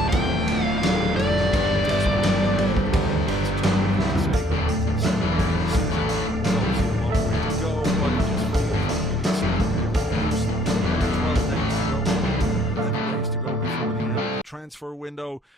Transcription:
Already playing: D2 A2 D3 D4 F4 A4 D5
0.09 F4 G5, ride
0.13 D1 A4 F5, kick
0.46 D2 A2 D3 F4, ride
0.50 A4 D5
0.64 F5
0.78 D2 F4 F5
0.83 D1 A2 D3 A4 D5, snare, ride
1.16 F1 F4 A4 D5, ride
1.37 snare
1.49 G1 G2 D3 D4 G4 B4 D5, kick, ride
1.54 G3 D5
1.87 G1 G4 B4 E5, ride
2.06 kick
2.23 G1 G4 B4 D5, snare, ride
2.43 snare
2.57 G1 G4 B4 D5, ride
2.72 C5
2.77 kick
2.92 D2 G4 B4 D5, kick, ride
3.27 G1 G2 D3 G3 G4 B4 D5, ride
3.62 G1 G2 D3 G4 B4 D5, snare, ride
3.67 G3
3.98 C2 G4 B4 E5, snare
4.15 floor tom
4.33 D4 A4 D5 F5, kick, closed hi-hat
4.51 D1 D2 A2
4.67 D1 D2 A2 A4 D5 G5, closed hi-hat
4.87 D1 D2 A2
5.01 D1 D2 A4 D5 E5, snare, closed hi-hat
5.06 A2
5.22 E1 E2 B2 E3
5.36 A4 D5 F5, kick, closed hi-hat
5.59 snare
5.71 D1 D2 A4 D5 F5, kick, closed hi-hat
5.76 A2
5.92 A1 A2 E3 A3
6.07 A4 D5 F5, closed hi-hat
6.27 D1 D2 A2
6.42 D1 D2 A2 A4 D5 F5, snare, closed hi-hat
6.62 C2 C3 G3
6.76 D1 A4 D5 F5, kick, closed hi-hat
6.80 D2 A2
7.10 A4 D5 E5
7.14 D1 D2 A2 D4 F4 A4, kick, closed hi-hat
7.31 D1 D2 A2
7.45 D2 A2 A4 D5 F5
7.49 D1, closed hi-hat
7.81 D1 D2 A4 D5 F5, closed hi-hat
7.85 A2, snare
8.01 E1 E2 B2
8.17 D1 D2 A4 D5 E5, kick, closed hi-hat
8.21 A2, snare
8.37 D1 D2 A2, snare
8.53 A4 D5 F5, kick, closed hi-hat
8.71 G1 G2 D3
8.88 D1 D2 A2 A4 D5 F5, snare, closed hi-hat
9.24 A4 D5 E5, snare, closed hi-hat
9.42 F1 F2 C3
9.59 D1 D2 A2 A4 D5 F5, kick, closed hi-hat
9.76 D1 D2 A2
9.94 D4 A4 D5 F5, kick, closed hi-hat
10.12 D1 D2 A2
10.29 D1 D2 A2 A4 D5, closed hi-hat
10.33 F5
10.47 D1 D2 A2
10.64 D1 D2 A2 A4 D5 F5, snare, closed hi-hat
10.81 E1 E2 B2 E3
11.01 A4 D5 F5, kick, snare, closed hi-hat
11.34 D1 D2 A2 A4 D5 F5, kick, closed hi-hat
11.40 A2
11.51 A1 A2 E3 A3
11.56 A2 A3
11.70 A4 D5 F5, closed hi-hat
11.87 D1 D2 A2
12.05 D1 D2 A2 A4 D5 F5, snare, closed hi-hat
12.22 C2 C3 G3
12.40 D1 D2 A2 A4 D5 F5, kick, closed hi-hat
12.77 D2 A2 D4 F4 A4 D5 F5
12.94 D2 A2
13.11 D2 A2 A4 D5 F5
13.46 D2 A2 A4 D5 F5
13.62 E2 B2
13.81 D2 A2 A4 D5 F5
13.99 D2 A2
14.15 C3 G3 C4 A4 D5 F5

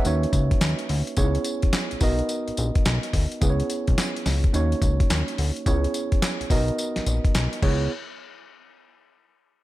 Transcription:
Already playing: B4 E5
0.05 D#2 A#3 C#4 D#4 F#4 C#5, closed hi-hat, tambourine
0.23 closed hi-hat
0.33 C#2, kick, closed hi-hat, tambourine
0.51 kick, closed hi-hat
0.61 D#2, snare, clap, closed hi-hat, tambourine
0.79 closed hi-hat
0.89 D2, open hi-hat
1.07 closed hi-hat
1.17 C#2 B3 C#4 D#4 G#4 C#5, kick, closed hi-hat, tambourine
1.24 E4
1.35 closed hi-hat
1.44 closed hi-hat, tambourine
1.62 B1, kick, closed hi-hat
1.73 snare, clap, closed hi-hat, tambourine
1.91 B1, closed hi-hat
2.01 B1 B3 D#4 F#4 A#4 D#5, kick, open hi-hat, tambourine
2.19 closed hi-hat
2.29 closed hi-hat, tambourine
2.48 A#1, closed hi-hat
2.57 A#1, closed hi-hat, tambourine
2.75 kick, closed hi-hat
2.85 B1, snare, clap, closed hi-hat, tambourine
3.03 closed hi-hat
3.13 D2, kick, open hi-hat
3.32 closed hi-hat
3.41 C#2 B3 C#4 E4 G#4 B4, kick, closed hi-hat, tambourine
3.50 C#5
3.60 closed hi-hat
3.70 closed hi-hat, tambourine
3.87 B1, kick, closed hi-hat
3.98 snare, clap, closed hi-hat, tambourine
4.16 closed hi-hat
4.26 C#2, snare, open hi-hat, tambourine
4.44 kick, closed hi-hat
4.53 D#2 A#3 C#4 D#4 F#4 C#5, closed hi-hat, tambourine
4.72 closed hi-hat
4.82 C#2, kick, closed hi-hat, tambourine
5.00 kick, closed hi-hat
5.10 D#2, snare, clap, closed hi-hat, tambourine
5.28 closed hi-hat
5.38 D2, open hi-hat
5.56 closed hi-hat
5.66 C#2 B3 C#4 E4 G#4 C#5, kick, closed hi-hat, tambourine
5.84 closed hi-hat
5.94 closed hi-hat, tambourine
6.12 B1, kick, closed hi-hat
6.22 snare, clap, closed hi-hat, tambourine
6.41 B1, closed hi-hat
6.50 B1 B3 D#4 F#4 A#4 D#5, kick, open hi-hat, tambourine
6.68 closed hi-hat
6.78 closed hi-hat, tambourine
6.96 A#1, snare, closed hi-hat
7.06 A#1, closed hi-hat, tambourine
7.25 kick, closed hi-hat
7.35 B1, snare, clap, closed hi-hat, tambourine
7.53 closed hi-hat
7.62 C#2 B3 E4 G#4 C#5, kick, crash

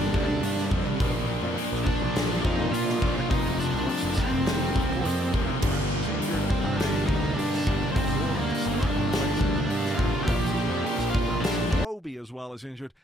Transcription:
Already playing: G2 D3 G3 D4 D5
0.00 G3 A#3
0.13 D2 G2 D3 G3 A#3 D4, kick
0.27 A#3 D4, muted distorted electric guitar stroke
0.32 G3
0.42 G2 D3 G3 A#3 D4, open hi-hat
0.58 snare
0.70 F2 G2 D3 G3 A#3 D4, kick
0.86 G3 A#3 D4
1.00 A#1 A#2 F3 A#3 D4, kick, open hi-hat
1.14 F3 A#3 D4
1.27 A#2 F3 A#3
1.42 F2 F3 A#3 D4
1.57 A#2 F3 A#3 D4, open hi-hat
1.73 A#1
1.84 A#2 F3 A#3 D4 D5, kick
1.99 A#1 A#3 D4, muted distorted electric guitar stroke
2.04 F3
2.13 A#2 F3 A#3 D4, snare, open hi-hat
2.30 F3 A#3 D4
2.44 F2 A#2 F3 A#3 D4 D#4 D#5, kick
2.58 F3 A#3 D4, muted distorted electric guitar stroke
2.72 A#2 F3 A#3 D4 F4 F5, open hi-hat
2.89 snare
3.01 A#1 A#2 F3 A#3 D4, kick
3.16 F3 A#3 D4
3.30 F1 F2 C3 F3 A#3 C4 D#4 D#5, kick, open hi-hat
3.44 F3 A#3 C4
3.58 F2 C3 F3 D4 D5
3.73 C2 F3 A#3 C4
3.87 F2 C3 F3 A#3 C4, open hi-hat
4.03 F1
4.17 F2 C3 F3 A#3 C4 C5, kick
4.32 F1 F3 A#3 C4, muted distorted electric guitar stroke
4.45 F2 C3 F3 A#3 C4, snare, open hi-hat
4.60 F3 A#3 C4
4.74 C2 F2 C3 F3 A#3, kick
4.79 C4
4.89 F3 A#3 C4, muted distorted electric guitar stroke
5.03 F2 C3 F3 A#3 C4, open hi-hat
5.32 F1 F2 C3 F3 A#3 C4, kick
5.47 F3 A#3 C4
5.61 G1 G2 D3 G3 A#3 D4, kick, crash
5.75 G3 A#3 D4
5.90 G2 D3 G3
6.03 D2 G3 A#3 D4
6.18 G2 D3 G3 A#3 D4, open hi-hat
6.34 G1
6.46 G2 D3 G3 A#3 C4 D4 C5, kick
6.61 G1 G3 A#3 D4, muted distorted electric guitar stroke
6.77 G2 D3 G3 A#3 D4 D5, open hi-hat
6.81 snare
6.91 G3 A#3 D4
7.06 D2 G2 D3 G3 A#3 D4 D#4 D#5, kick
7.20 G3 A#3 D4, muted distorted electric guitar stroke
7.34 G2 D3 G3 A#3 D4 D5
7.38 D4, open hi-hat
7.54 snare
7.64 G1 G2 D3 G3 A#3 D4, kick
7.79 G3 A#3 D4
7.92 G2 D3 G3 A#3 C4 C5
7.96 G1 D4, kick, open hi-hat
8.08 G3 A#3 D4
8.23 G2 D3 G3
8.35 D2 A#3 D4 A#4
8.39 G3
8.51 G2 D3 G3 A#3 D4, open hi-hat
8.66 G1
8.79 G2 D3 G3 A#3 D4 D5, kick
8.95 G1 G3 A#3 D4, muted distorted electric guitar stroke
9.10 G2 D3 G3 A#3 D4, snare, open hi-hat
9.24 G3 A#3 D4
9.38 D2 G2 D3 G3 A#3 D4, kick
9.53 G3 A#3 D4, muted distorted electric guitar stroke
9.67 G2 D3 G3 A#3 D4, open hi-hat
9.86 snare
9.95 G2 D3 G3 A#3 F4 F5
9.99 A1 D4, kick
10.10 G3 A#3 D4
10.23 A#2 F3 A#3 G4 G5
10.28 A#1 D4, kick, open hi-hat
10.39 F3 A#3 D4
10.54 A#2 F3 A#3
10.68 F2 F3 A#3 D4
10.85 A#2 F3 A#3 D4, open hi-hat
10.98 A#1
11.10 A#2 F3 A#3 F4 F5
11.15 D4, kick
11.26 A#1 F3 A#3 D4, muted distorted electric guitar stroke
11.40 A#2 F3 A#3 D4 D5, open hi-hat
11.45 D4, snare
11.55 F3 A#3 D4
11.69 F2 A#2 F3 A#3 D4 D5, kick
11.73 D4

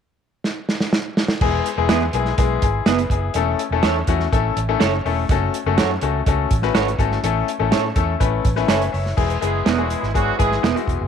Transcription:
0.44 snare
0.69 snare
0.80 snare
0.93 snare
1.17 snare
1.28 snare
1.41 E1 G#3 B3 E4 G#4, kick, crash
1.66 closed hi-hat
1.77 E1 G#3 B3 E4 G#4
1.89 E2 B3 E4 G#4, snare, closed hi-hat
2.13 B1 G#3 B3 E4 G#4, closed hi-hat
2.25 snare
2.38 B1 G#3 B3 E4 G#4, kick, closed hi-hat
2.62 G#1 E4 G#4, kick, closed hi-hat
2.86 F#1 B3 E4 G#4 B4, snare, closed hi-hat
2.99 closed hi-hat
3.10 F#1 E4 G#4, kick, closed hi-hat
3.34 E1 A3 C#4 E4 A4, closed hi-hat
3.59 closed hi-hat
3.71 E1 A3 C#4 E4 A4
3.83 E2 E4 A4 C#5, snare, closed hi-hat
4.07 E2 A3 C#4 E4 F#4, kick, closed hi-hat
4.20 snare
4.32 A1 A3 C#4 E4 A4, kick, closed hi-hat
4.56 A1, closed hi-hat
4.69 A3 C#4 E4 A4
4.80 F#1 E4 A4 C#5, snare, closed hi-hat
5.05 E1 A3 C#4 E4 A4, open hi-hat
5.29 F#1 A3 C#4 F#4 A4, kick, closed hi-hat
5.54 closed hi-hat
5.66 F#1 A3 C#4 F#4 A4
5.78 F#2 F#4 A4 C#5, snare, closed hi-hat
6.01 C#2 A3 C#4 F#4 A4, closed hi-hat
6.26 C#2 A3 C#4 F#4 A4, kick, closed hi-hat
6.51 A1, kick, closed hi-hat
6.62 A3 C#4 F#4 B4, snare
6.75 G#1 F#4 A4 C#5, snare, closed hi-hat
6.88 closed hi-hat
6.99 G#1 A3 C#4 F#4 A4, kick, closed hi-hat
7.12 snare
7.23 A1 A3 C#4 E4 A4, closed hi-hat
7.48 closed hi-hat
7.59 A1 A3 C#4 E4 A4
7.72 A2 E4 A4 C#5, snare, closed hi-hat
7.96 E2 A3 C#4 E4 A4, kick, closed hi-hat
8.20 A1 A3 C#4 E4 B4, kick, closed hi-hat
8.45 A1, kick, closed hi-hat
8.56 A3 C#4 E4 B4, snare
8.68 F#1 E4 A4 C#5 E5 G#5, snare, closed hi-hat
8.82 closed hi-hat
8.92 F#1 C#5 E5, open hi-hat
9.06 snare
9.17 E1 G#3 B3 E4 G#4, kick, crash
9.30 closed hi-hat
9.41 F#1 E3 G#3 B3 E4 G#4, closed hi-hat
9.66 E1 F#3 B3 D4 E4 F#4 G#4, snare, closed hi-hat
9.78 G#3 B3 E4 G#4
9.90 B2 E3 G#3 E4, closed hi-hat
10.03 G#1, snare
10.14 F#3 G#3 B3 D4 E4 F#4 G#4, kick, closed hi-hat
10.38 G#1 E3 G#3 B3 E4 G#4, kick, closed hi-hat
10.52 snare
10.63 E1 B3 E4 G#4, snare, closed hi-hat
10.75 G#3 B3 E4 F#4, closed hi-hat
10.88 E1, kick, closed hi-hat
11.01 F#1

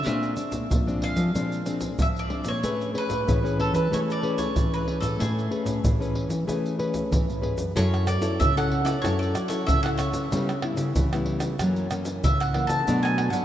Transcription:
Already playing: E5
0.06 A#2 G#3 C4 D4, pandeiro, shaker, surdo
0.23 pandeiro, shaker
0.37 G#3 C4 D4, pandeiro, shaker
0.51 A#2, pandeiro, shaker, surdo
0.70 A#2 F3, pandeiro, shaker, surdo
0.87 G#3 C4 D4, pandeiro, shaker
1.02 F5, pandeiro
1.16 F3, pandeiro, shaker, surdo
1.34 A#2 F3 G#3 C4 D4, pandeiro, shaker, surdo
1.52 pandeiro, shaker
1.65 G#3 C4 D4, pandeiro, shaker
1.81 pandeiro, shaker, surdo
1.99 F3 E5, pandeiro, shaker, surdo
2.16 D5, pandeiro, shaker
2.30 G#3 C4 D4, pandeiro
2.44 A#2 C#5, pandeiro, shaker, surdo
2.63 A2 A3 C#4 G#4 B4, pandeiro, shaker, surdo
2.81 pandeiro, shaker
2.94 C#4 G#4 B4, pandeiro
2.98 B4
3.09 A2, pandeiro, shaker, surdo
3.27 A2 E3 C#4 G#4 B4, pandeiro, shaker, surdo
3.44 C#4 G#4 B4, pandeiro, shaker
3.60 A4, pandeiro, surdo
3.73 E3 B4, pandeiro, shaker, surdo
3.91 E3 A3 C#4 G#4 B4 C#5, pandeiro, shaker, surdo
4.10 D5, pandeiro, shaker
4.23 C#4 G#4 B4, pandeiro
4.38 C#5, pandeiro, shaker, surdo
4.56 E3, pandeiro, shaker, surdo
4.74 B4, pandeiro, shaker
4.87 C#4 G#4 B4, pandeiro
5.00 A2 A4, pandeiro, shaker, surdo
5.19 A2 A3 G#4, pandeiro, shaker, surdo
5.39 pandeiro, shaker
5.51 C#4 G#4 B4, pandeiro
5.64 A2, pandeiro, shaker, surdo
5.83 A2 E3, pandeiro, shaker, surdo
6.00 C#4 G#4 B4, pandeiro, shaker
6.15 pandeiro, surdo
6.29 E3, pandeiro, shaker, surdo
6.47 E3 A3 C#4 G#4 B4, pandeiro, shaker, surdo
6.66 pandeiro, shaker
6.79 C#4 G#4 B4, pandeiro
6.94 pandeiro, shaker, surdo
7.11 E3, pandeiro, shaker, surdo
7.29 A2, pandeiro, shaker
7.41 G#2 C#4 G#4 B4, pandeiro
7.57 F#2, pandeiro, shaker, surdo
7.76 F#2 F#3 C#4 E4 A4 C#5, pandeiro, shaker, surdo
7.94 pandeiro, tamborim, shaker
8.07 D5, pandeiro, tamborim, shaker
8.21 F#2 C#4 E4 A4, pandeiro, shaker
8.40 C#3 E5, pandeiro, shaker, surdo
8.57 C#4 E4 A4 F#5, pandeiro, tamborim, shaker
8.72 pandeiro
8.84 C#4 E4 A4 D5, pandeiro, tamborim, shaker
9.02 F#2 F#3 C#4 E4 A4 C#5, pandeiro, tamborim, shaker, surdo
9.19 D5, pandeiro, shaker
9.35 pandeiro, tamborim, shaker
9.48 C#4 E4 A4 C#5, pandeiro, shaker
9.67 C#3 E5, pandeiro, shaker, surdo
9.83 C#4 E4 A4 F#5, pandeiro, tamborim, shaker
9.97 C#5, pandeiro, tamborim, shaker
10.13 C#3, pandeiro, shaker
10.32 C#3 G3 B3 E4, pandeiro, shaker, surdo
10.49 pandeiro, tamborim, shaker
10.62 G3 B3 E4, pandeiro, tamborim
10.77 C#3, pandeiro, shaker
10.95 C#3 E3, pandeiro, shaker, surdo
11.13 G3 B3 E4, pandeiro, tamborim, shaker
11.26 pandeiro
11.40 pandeiro, tamborim, shaker
11.59 F#2 E3 F#3 A#3 C#4, pandeiro, tamborim, shaker, surdo
11.76 pandeiro, shaker
11.91 E3 A#3 C#4, pandeiro, tamborim, shaker
12.05 pandeiro, shaker
12.24 C#3 E5, pandeiro, shaker, surdo
12.40 F#5, pandeiro, tamborim, shaker
12.54 E3 A#3 C#4, pandeiro, tamborim
12.67 C#3 A5, pandeiro, shaker
12.87 B2 F#3 A3 D4, pandeiro, shaker, surdo
13.03 G#5, pandeiro, tamborim, shaker
13.18 pandeiro, tamborim
13.30 B2 F#3 A3 D4 F#5, pandeiro, shaker

